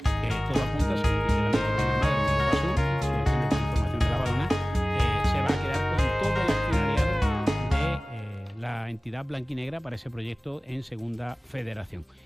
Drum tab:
CC |--------|--------|--------|-------x|
HH |xxxxxxxx|xxxxxxxx|xxxxxxxx|xxxxxxx-|
SD |--o--oo-|--o--oo-|--o--oo-|--o---o-|
BD |o--ooo--|o--o-o-o|o--ooo--|o--ooo-o|

CC |--------|
HH |--------|
SD |--------|
BD |--------|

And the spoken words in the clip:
que todo apunta, según dice el amigo Rubén Almagro en Europa Sur, y suele tener buena información de la balona, eh, se va a quedar con todo el accionariado de eh, la entidad blanquinegra para ese proyecto en Segunda Federación.